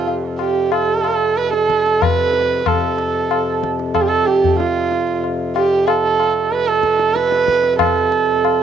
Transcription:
Already playing: F2 C3
0.08 tabla tin
0.39 G4, tabla na
0.71 A4, tabla na
1.04 tabla na
1.36 B4, tabla te
1.53 A4, tabla te
1.70 tabla ke
1.86 tabla te
2.02 B4, tabla na, tabla ge
2.33 tabla te
2.64 F2 C3 A4, tabla na, tabla ge
2.98 tabla te
3.31 tabla na
3.63 tabla ke
3.79 tabla te
3.94 A4, tabla na, tabla ge
4.01 G4
4.08 A4
4.26 G4, tabla te
4.44 tabla ge
4.59 F4, tabla te
4.92 tabla te
5.24 tabla tin
5.56 G4, tabla na
5.87 A4, tabla na
6.20 tabla na
6.52 B4, tabla te
6.68 A4, tabla te
6.83 tabla ke
6.99 tabla te
7.15 B4, tabla te
7.32 tabla te
7.48 tabla ke
7.64 tabla te
7.79 A4, tabla na, tabla ge
8.12 tabla te
8.45 tabla na

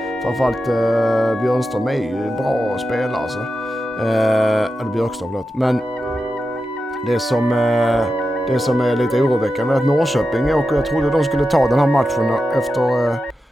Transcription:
Already playing: F#2 C#4 E4 A#4 F#5
0.53 C#5
0.91 B2 B3 D4 C#5 F#5
2.11 B4 G5
2.53 F#5
3.29 D6
4.04 C#6
4.82 B5
5.23 A5
5.62 B2 D4 F#5 B5
5.80 B5
5.98 G4 F#5
6.18 B5
6.38 F#4 F#5
6.57 B5
6.77 F#5
6.96 B5
7.15 D5 F#5
7.34 B5
7.51 F#5
7.69 B5
7.85 F#2 F#5
7.90 C#5
8.02 B5
8.19 F#5
8.36 B5
8.55 B4 F#5
8.73 B5
8.90 A4 F#5
9.08 C#5 B5
9.26 B4 F#5
9.44 B5
9.62 F#5
9.80 B5
9.97 B2 E4 C#5 F#5
10.15 A#5
10.34 F#5
10.52 A#5
10.68 F#5
10.83 A#5
11.01 F#5 A#5
11.19 A#5
11.35 F#5
11.53 A#5
11.70 F#5
11.87 A#5
12.03 B2 F#5
12.21 A#5
12.37 F#5
12.53 A#5
12.70 F#5
12.88 A#5
13.07 F#5
13.24 A#5

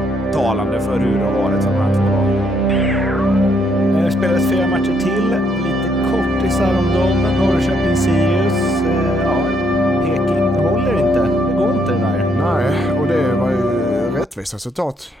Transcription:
Already playing: C2 G2 G3 C4 G4 C5 D5
1.51 F4
4.35 D5

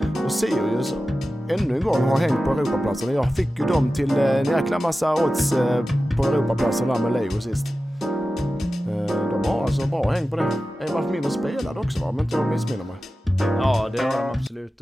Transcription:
0.02 D#3
0.15 F#3 G#3 A#3 C4 F#4, closed hi-hat
0.51 F3 G3 A#3 C#4 D#4, closed hi-hat
0.86 closed hi-hat
1.08 C#3
1.21 A#2, closed hi-hat
1.57 C#3, closed hi-hat
1.81 A#2
1.93 F3 G3 A#3 C#4 F4, closed hi-hat
2.16 closed hi-hat
2.28 E3 G#3 A#3 C4 D#4, closed hi-hat
2.65 F3 G3 G#3 C4 D#4, closed hi-hat
3.01 closed hi-hat
3.23 C3
3.37 A#2, closed hi-hat
3.60 F3 G#3 A#3 C4 D4
3.73 C#3, closed hi-hat
3.96 A#2
4.09 F3 G#3 A#3 C4 D4, closed hi-hat
4.45 F3 G#3 A#3 C4 F4, closed hi-hat
4.80 closed hi-hat
5.16 F3 G3 A#3 C#4 D#4, closed hi-hat
5.38 C#3, closed hi-hat
5.51 C3 E3 G#3 A#3 C4 D#4, closed hi-hat
5.87 C#3, closed hi-hat
6.11 A#2
6.23 F3 G3 A#3 C#4 D#4, closed hi-hat
6.58 F3 G#3 A#3 C4 D4, closed hi-hat
6.95 F3 G3 A#3 C#4 D#4, closed hi-hat
7.30 A#2, closed hi-hat
7.53 C#3
7.66 closed hi-hat
8.01 F3 G3 A#3 C#4 D#4, closed hi-hat
8.37 C#3, closed hi-hat
8.60 F3, closed hi-hat
8.72 closed hi-hat
9.08 F3 G3 A#3 C#4 D#4, closed hi-hat
9.44 A#2, closed hi-hat
9.67 C#3, closed hi-hat
9.80 C#3, closed hi-hat
10.03 A#2
10.15 closed hi-hat
10.40 F3 G3 A#3 C#4 D#4
10.51 closed hi-hat
10.87 F3 G3 A#3 C#4 F4, closed hi-hat
11.23 F#3 G#3 A#3 C4 D#4, closed hi-hat
11.59 A#2, closed hi-hat
11.83 C3
11.95 C3, closed hi-hat
12.19 A#2
12.31 F#3 G#3 A#3 C4 D#4, closed hi-hat
12.67 closed hi-hat
13.03 closed hi-hat
13.27 F#2
13.38 G2 F3 G3 A#3 C#4 D#4, closed hi-hat
13.64 G#2
13.74 A#2, closed hi-hat
13.97 C3, closed hi-hat
14.11 C#3, closed hi-hat
14.34 C3

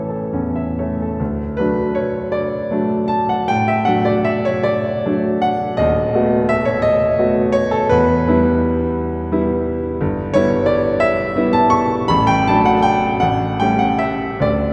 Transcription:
Already playing: A1 E3 A3 C#4 A4 C#5 E5 A5
0.09 A4
0.33 E2 C#4
0.56 E5
0.79 A3 C#5
1.02 A4
1.20 D2
1.57 F#3 A3 D4 B4
1.95 C#5
2.32 D5
2.71 F#3 A3 D4
3.08 A5
3.29 F#5
3.48 A2 G5
3.68 E5
3.85 F#3 A3 D4 F#5
4.05 D5
4.25 E5
4.45 C#5
4.63 D5
5.06 F#3 A3 D4
5.42 F#5
5.77 D#1 D#2 D#5
6.15 A3 B3 F#4
6.49 E5
6.65 C#5
6.82 D#5
7.19 A3 B3 F#4
7.52 C#5
7.71 A4
7.89 E2 B4
8.27 G3 B3 E4
9.31 G3 B3 E4
10.01 G1
10.34 G3 B3 E4 C#5
10.66 D5
11.00 E5
11.36 G3 B3 E4
11.53 A5
11.70 C#6
12.08 A1 B5
12.27 G5
12.47 F#3 A3 D4 A5
12.65 F#5
12.82 G5
13.20 A1 F#5
13.60 G3 A3 C#4 G5
13.79 F#5
13.99 E5
14.40 D2 D5

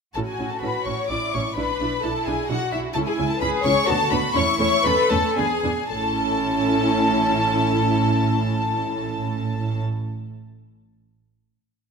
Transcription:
0.14 A1 C#4 E4 F#4 A4 A5
0.27 G#4 G#5
0.39 A1 C#4 E4
0.50 A4 A5
0.61 A1 C#4 E4 B4 B5
0.85 A1 C#4 E4 C#5 C#6
1.09 A1 C#4 E4 D5 D6
1.33 A1 C#4 E4 C#5 C#6
1.56 B1 D4 E4 B4 B5
1.80 B1 D4 E4
2.02 B1 D4 E4 A4 A5
2.25 B1 D4 E4 G#4 G#5
2.49 B1 D4 E4 F#4 F#5
2.71 B1 D4 E4 E5
2.94 C#2 C#4 E4 A4 A5
3.06 G#4 G#5
3.18 C#2 C#4 E4
3.29 A4 A5
3.40 C#2 C#4 E4 G#4 B4 B5
3.64 C#2 C#4 E4 C#5 C#6
3.88 D2 B3 D4 F#4 A4 A5
4.11 D2 B3 D4 B4 B5
4.35 E2 A3 C#4 E4 C#5 C#6
4.59 E2 A3 C#4 C#5 C#6
4.84 E2 A3 C#4 A4 B4 B5
5.10 E2 A3 C#4 A4 A5
5.36 E2 B3 D4 G#4 G#5
5.63 E2 B3 D4
5.90 A1 A2 C#4 E4 A4 A5

